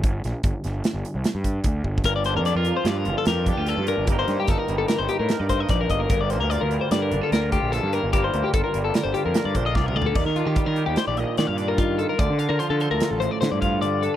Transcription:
<<
  \new Staff \with { instrumentName = "Clean electric guitar" } { \time 5/4 \key g \minor \tempo 4 = 148 r1 r4 | bes'16 d''16 c''16 bes'16 d''16 bes'8 c''16 d''16 bes'8 a'16 bes'8 g'8 a'8 bes'8 | g'16 c''8 g'16 a'16 bes'8 a'16 bes'16 c''16 g'16 bes'8 d''16 c''16 ees''16 d''16 bes'16 ees''16 bes'16 | bes'16 d''16 c''16 bes'16 d''16 bes'8 c''16 d''16 bes'8 a'16 bes'8 g'8 a'8 bes'8 |
g'16 c''8 g'16 a'16 bes'8 a'16 bes'16 c''16 g'16 bes'8 d''16 c''16 ees''16 d''16 bes'16 d''16 a'16 | d''16 bes'16 f'16 g'8 bes'8 g'16 c''16 d''16 ees''8 d''16 f''16 d''16 bes'16 f'8 a'16 bes'16 | d''8 f''16 bes'16 c''16 a'16 c''16 bes'8 a'16 c''16 d''16 c''16 d''16 f''8 d''8 a'8 | }
  \new Staff \with { instrumentName = "Clean electric guitar" } { \time 5/4 \key g \minor << { r1 r4 | r8 d'8 d'16 f'4~ f'16 f'8 g'8 d'16 f'8. d'8 | <g bes ees' bes'>8 bes8 ees'4. ees'8 bes'8 ees'4 bes8~ | bes8 bes8 f'4. d'16 f'16 bes'8 f'4 bes8 |
<g bes f' bes'>8 bes8 f'4. f'8 bes'8 d'16 f'4~ f'16 | r8 d'16 f'8. g'2 d'16 f'8. f'8 | r8 d'16 f'8. a'2 f'4 d'16 r16 | } \\ { r1 r4 | g,4. f8 g,2 g,4 | g,4. g8 g,2 g,4 | g,4. g8 d2 g,4 |
g,4. g8 d2 c8 d8 | ees4 g4. bes,4. ees4 | d4 f4. a,4. d4 | } >> }
  \new Staff \with { instrumentName = "Picked electric bass" } { \clef bass \time 5/4 \key g \minor g,,8 bes,,16 r16 g,,16 r16 g,,8 r16 g,,16 r16 c,16 r16 g,8. d,8 g,,8 | g,,8. f,8 f,8 r16 g,8 g,,16 r16 f,8. d,8 g,8 g,,16 | g,,8 g,16 r16 g,,16 r16 g,,8 r16 g,,16 r16 a,16 r16 g,8. bes,,8 g,,8 | g,,8. d,8 d,8 r16 g,8 g,,16 r16 d,8. bes,,8 g,8 g,,16 |
g,,8 d,16 r16 g,,16 r16 g,,8 r16 g,,16 r16 f,16 r16 g,16 bes,,8 c,8 d,8 | ees,16 ees8 ees16 r16 ees8 ees,16 r16 bes,,8 r16 ees16 g,4.~ g,16 | d,16 d8 d16 r16 d8 d,16 r16 a,,8 r16 d16 g,4.~ g,16 | }
  \new DrumStaff \with { instrumentName = "Drums" } \drummode { \time 5/4 <hh bd>8 <hh sn>8 <hh bd>8 <hh sn>8 <hh sn>8 hh8 <hh sn>8 <hh bd>8 \tuplet 3/2 { <hh bd>16 r16 r16 bd16 r16 bd16 } | <hh bd>8 hh8 <hh sn>8 hh8 <hh sn>8 hh8 <hh sn>8 <hh bd>8 hh8 hh8 | <hh bd>8 <hh sn>8 <hh bd sn>8 hh8 <hh sn>8 hh8 <hh sn>8 <hh bd sn>8 <hh bd sn>8 <hh bd>8 | <hh bd>8 <hh sn>8 hh8 hh8 <hh sn>8 hh8 <hh sn>8 <hh bd>8 <hh sn>8 hh8 |
<hh bd>8 hh8 <hh bd>8 hh8 <hh sn>8 hh8 <hh sn>8 <hh bd>8 \tuplet 3/2 { <bd sn>8 toml8 tomfh8 } | <cymc bd>8 hh8 <hh bd>8 hh8 <hh sn>8 hh8 <hh sn>8 hh8 <hh bd>8 hh8 | <hh bd>8 hh8 hh8 hh8 <hh sn>8 hh8 <hh sn>8 <hh bd>8 hh8 hh8 | }
>>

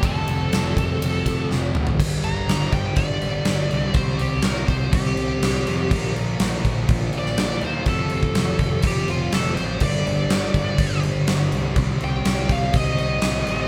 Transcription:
<<
  \new Staff \with { instrumentName = "Lead electric guitar" } { \time 4/4 \key g \minor \tempo 4 = 123 <a' a''>2. r4 | r8 bes''4 g''8 d''2 | c''8 g'8 bes'8 c''8 g'2~ | g'8 r2 d''4 c''8 |
a'2 g'8 f'8 a'8 c''8 | d''2~ d''8 r4. | r8 g''4 f''8 ees''2 | }
  \new Staff \with { instrumentName = "Distorted electric guitar" } { \clef bass \time 4/4 \key g \minor <f, c f>2.~ <f, c f>8 <f, c f>8 | <g, d g>2.~ <g, d g>8 <g, d g>8 | <c g c'>2.~ <c g c'>8 <c g c'>8 | <bes, f bes>2.~ <bes, f bes>8 <bes, f bes>8 |
<f, c f>2.~ <f, c f>8 <f, c f>8 | <g, d g>2.~ <g, d g>8 <g, d g>8 | <c g c'>2.~ <c g c'>8 <c g c'>8 | }
  \new Staff \with { instrumentName = "Distorted electric guitar" } { \clef bass \time 4/4 \key g \minor <f, c f>2 <f, c f>2 | <g, d g>2 <g, d g>2 | <c g c'>2 <c g c'>2 | <bes, f bes>2 <bes, f bes>2 |
<f, c f>2 <f, c f>2 | <g, d g>2 <g, d g>2 | <c g c'>2 <c g c'>2 | }
  \new Staff \with { instrumentName = "Fingered electric bass" } { \clef bass \time 4/4 \key g \minor f,,8 f,,8 f,,8 f,,8 f,,8 f,,8 f,,8 bes,,8 | g,,8 g,,8 g,,8 g,,8 g,,8 g,,8 g,,8 c,8 | c,8 c,8 c,8 c,8 c,8 c,8 c,8 f,8 | bes,,8 bes,,8 bes,,8 bes,,8 bes,,8 bes,,8 bes,,8 ees,8 |
f,,8 f,,8 f,,8 f,,8 f,,8 f,,8 f,,8 a,,8 | g,,8 g,,8 g,,8 g,,8 g,,8 g,,8 g,,8 c,8 | c,8 c,8 c,8 c,8 c,8 c,8 c,8 a,,8 | }
  \new DrumStaff \with { instrumentName = "Drums" } \drummode { \time 4/4 <bd cymr>8 cymr8 <cymr sn>8 <bd cymr>8 cymr8 <bd cymr sn>8 sn8 toml16 tomfh16 | <cymc bd>8 cymc8 <cymc sn>8 <cymc bd>8 <cymc bd>8 cymc8 <cymc sn>8 cymc8 | <cymc bd>8 cymc8 <cymc sn>8 <cymc bd>8 <cymc bd>8 cymc8 <cymc sn>8 cymc8 | <cymc bd>8 cymc8 <cymc sn>8 <cymc bd>8 <cymc bd>8 cymc16 sn16 <cymc sn>8 cymc8 |
<cymc bd>8 cymc16 bd16 <cymc sn>8 <cymc bd>8 <cymc bd>8 cymc8 <cymc sn>8 cymc8 | <cymc bd>8 cymc8 <cymc sn>8 <cymc bd>8 <cymc bd>8 cymc8 <cymc sn>8 cymc8 | <cymc bd>8 cymc8 <cymc sn>8 <cymc bd>8 <cymc bd>8 cymc8 <cymc sn>8 cymc8 | }
>>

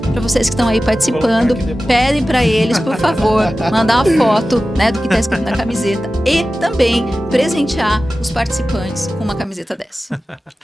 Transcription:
<<
  \new Staff \with { instrumentName = "Tine electric piano" } { \time 4/4 \key d \dorian \tempo 4 = 152 c'8 f'8 \tuplet 3/2 { a'8 c''8 b'8 } c''2 | r2 r8 g'8 a'8 c''8 | cis''8 e'8 g'8 b'8 <c'' cis''>8 b'8 a'8 aes'8 | g'8 c''8 r4. c''8 a'8 f'8 |
g'8 c'8 e'8 <fis' g'>8 a'4 r4 | r4. c''4. a'8 g'8 | }
  \new Staff \with { instrumentName = "Tine electric piano" } { \clef bass \time 4/4 \key d \dorian <c f a>4. r4 <c f a>8 r4 | <cis g b>1 | <cis g b>4. <cis g b>8 r2 | <e g c'>4. r2 r8 |
<e g c'>4. r4 <e g c'>8 r4 | <d e b'>1 | }
  \new Staff \with { instrumentName = "Nylon-string guitar" } { \time 4/4 \key d \dorian << { <c' f' a'>4. <c' f' a'>4 <c' f' a'>4 <g des' e'>8~ | <g des' e'>4. <g cis' e'>4 <g cis' e'>4. | <g cis' e'>4 r8 <g cis' e'>4 <g cis' e'>4 <g c' e'>8~ | <g c' e'>4. <g c' e'>4 <g c' e'>4. |
<g c' e'>4. <g c' e'>4 <g c' e'>4 <e b d'>8~ | <e b d'>4. <e b d'>4 <e b d'>4. | } \\ { g2 d2 | a,2 e2 | a,2 e2 | d2 a,2 |
d2 a,2 | c2 g,2 | } >> }
  \new Staff \with { instrumentName = "Upright bass" } { \clef bass \time 4/4 \key d \dorian g,,4 g,,4 d,4. g,,8 | a,,4 a,,4 e,4. a,,8 | a,,4 a,,4 e,4. a,,8 | d,4 d,4 a,,4. d,8 |
d,4 d,4 a,,4. d,8 | c,4 c,4 g,4. c,8 | }
  \new DrumStaff \with { instrumentName = "Drums" } \drummode { \time 4/4 <hh bd ss>8 hh8 hh8 <hh bd ss>8 <hh bd>8 hh8 <hh ss>8 <hh bd>8 | <hh bd>8 <hh ss>8 hh8 <hh bd>8 <hh bd ss>8 hh8 hh8 <hh bd>8 | <hh bd ss>8 hh8 hh8 <hh bd ss>8 <hh bd>8 hh8 <hh ss>8 <hh bd>8 | <hh bd>8 <hh ss>8 hh8 <hh bd>8 <hh bd ss>8 hh8 hh8 <hh bd>8 |
<hh bd ss>8 hh8 hh8 <hh bd ss>8 <hh bd>8 hh8 <hh ss>8 <hh bd>8 | <hh bd>8 <hh ss>8 hh8 <hh bd>8 <hh bd ss>8 hh8 hh8 <hh bd>8 | }
>>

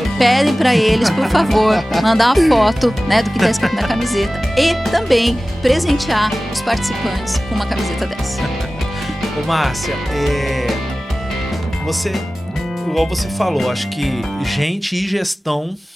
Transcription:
<<
  \new Staff \with { instrumentName = "Clean electric guitar" } { \time 7/8 \key g \mixolydian \tempo 4 = 144 b'8 c''8 d''8 b'8 a'8 c''4 | d''4 c''8 e''8 d''8 b'4 | b'8 c''8 e''8 b'8 a'8 c''4 | d''4 c''8 e''8 d''8 c''4 |
b'8 c''8 d''8 b'8 a'8 c''4 | d''4 c''8 e''8 d''8 b'4 | b'8 c''8 d''8 b'8 a'8 c''4 | d''4 c''8 e''8 d''8 c''4 |
c''4 f''8 e''8 b'4 c''8 | d''8 c''8 f''4 d''8 g''8 f''8 | }
  \new Staff \with { instrumentName = "Trumpet" } { \time 7/8 \key g \mixolydian g'4 d''8 c''8 b'4 a'8 | g'4 g'2 r8 | g'4 a'8 c''8 d''8 d''8 e''8 | e''2 r4. |
g'4 d''8 c''8 b'4 a'8 | g'4 g'2 r8 | g'4 a'8 c''8 b'8 b'8 a'8 | c''4 d''4 e''4 r8 |
r2. r8 | r2. r8 | }
  \new Staff \with { instrumentName = "Clean electric guitar" } { \time 7/8 \key g \mixolydian << { <a c'>8 c'8 f'8 c'8 f'8 a8 c'8~ | c'8 e'8 e'8 e'8 e'8 b8 e'8 | r8 c'8 f'8 c'2~ | c'8 e'8 a'8 e'2 |
r8 c'8 f'8 c'8 f'8 a8 c'8~ | c'8 e'8 e'8 e'8 e'8 b8 e'8 | r8 c'8 f'8 c'8 f'8 a8 c'8~ | c'8 e'8 a'8 e'8 a'8 a8 e'8 |
a'8 e'8 a'2~ a'8 | <g c' d' f'>8 d'8 f'4 c'16 d'8. f'8 | } \\ { <g, f>4. g4. d8 | c4. g4. g,8 | g,4. g8 b,8 a,8 g,8 | f,4. f4. f,8 |
g,4. g4. d8 | c4. g4. g,8 | g,4. g4. d8 | c4. g4. g,8 |
f,4. f4. f,8 | g,4. g4 d4 | } >> }
  \new Staff \with { instrumentName = "Overdriven electric guitar" } { \time 7/8 \key g \mixolydian r2. r8 | r2. r8 | r2. r8 | r2. r8 |
r4 <f b d' g'>8 r4 <f b d' g'>8 r8 | r4 <g c' e' g'>8 r4 <g c' e' g'>8 r8 | r4 <d f b f'>8 r4 <d f b f'>8 r8 | r4 <c g c' e'>8 r4 <c g c' e'>8 r8 |
r2. r8 | r2. r8 | }
  \new Staff \with { instrumentName = "Picked electric bass" } { \clef bass \time 7/8 \key g \mixolydian g,2 g,8 g,8 g,8 | c,2 c,4 c8 | g,,2 g,,8 g,,8 g,,8 | f,,2 f,,4 f,8 |
g,,2 g,,8 g,,8 b,,8 | c,2 c,4 aes,,8 | g,,2 g,,8 g,,8 b,,8 | c,2 c,4 e,8 |
f,2 f4 c,8 | g,2 g,8 g,8 g,8 | }
  \new DrumStaff \with { instrumentName = "Drums" } \drummode { \time 7/8 <cymc bd>8 cymr8 <cymr sn>8 cymr8 <bd cymr>8 cymr8 <bd cymr>8 | <bd cymr>8 cymr8 <cymr sn>8 <cymr sn>8 <bd cymr>8 <bd cymr>8 <bd cymr>8 | <bd cymr>8 cymr8 <cymr sn>8 cymr8 <bd cymr sn>8 <cymr sn>8 <bd cymr>8 | <bd cymr>8 <cymr sn>8 <cymr sn>8 <cymr sn>8 <bd cymr>8 <bd cymr sn>8 <bd cymr>8 |
<cymc bd>8 cymr8 <cymr sn>8 cymr8 <bd cymr>8 <cymr sn>8 <bd cymr>8 | <bd cymr>8 cymr8 <cymr sn>8 <cymr sn>8 <bd cymr sn>8 <bd cymr sn>8 <bd cymr>8 | <bd cymr>8 cymr8 <cymr sn>8 cymr8 <bd cymr sn>8 cymr8 <bd cymr sn>8 | <bd cymr>8 cymr8 <cymr sn>8 cymr8 <bd cymr>8 <bd cymr>16 bd16 sn16 tomfh16 |
<hh bd>8 <hh sn>8 <hh sn>8 hh8 <hh bd sn>8 hh8 <hh bd>8 | <hh bd>8 hh8 <hh sn>8 hh8 <hh bd>8 <hh bd>8 <hh bd>8 | }
>>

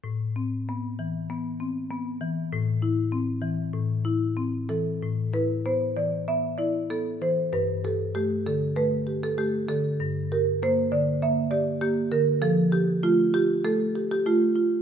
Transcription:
<<
  \new Staff \with { instrumentName = "Marimba" } { \time 4/4 \key a \minor \tempo 4 = 98 r1 | r2. r8 a'8~ | a'8 b'8 c''8 d''8 e''8 d''8 a'8 c''8 | b'8 a'8 g'8 a'8 b'8. a'16 g'8 a'8~ |
a'8 bes'8 c''8 d''8 e''8 d''8 g'8 bes'8 | a'8 g'8 f'8 g'8 a'8. g'16 f'8 r8 | }
  \new Staff \with { instrumentName = "Marimba" } { \time 4/4 \key a \minor a,8 c'8 b8 e8 b8 c'8 b8 e8 | a,8 e'8 c'8 e8 a,8 e'8 c'8 e8 | a,8 e'8 b8 e8 b8 e'8 b8 e8 | g,8 g'8 a8 d8 a8 g'8 a8 d8 |
g,8 g'8 bes8 d8 bes8 g'8 bes8 d8 | f4 a8 f'8 a8 g'8 a8 f'8 | }
>>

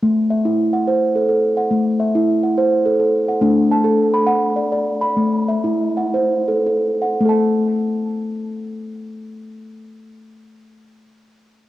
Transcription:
<<
  \new Staff \with { instrumentName = "Steel tongue drum" } { \time 3/4 \key a \dorian \tempo 4 = 97 << { r8 e''8. fis''8. a'8. fis''16~ | fis''8 e''8. fis''8. a'8. fis''16~ | fis''16 r16 a''8. b''8. d''8. b''16~ | b''16 r16 e''8. fis''8. a'8. fis''16~ |
fis''16 r2 r8. | r2. | } \\ { r8. e'8 r16 c''8 r16 a'8 r16 | a8 r16 e'8 r16 c''8 r16 a'8 r16 | d'8 r16 a'8 r16 fis''8 r16 d''8 r16 | a8 r16 e'8 r16 c''8 r16 a'8 r16 |
r2. | r2. | } >> }
  \new Staff \with { instrumentName = "Steel tongue drum" } { \time 3/4 \key a \dorian a2 r4 | r2. | a2 r4 | r2. |
<a a' a''>2.~ | <a a' a''>2. | }
>>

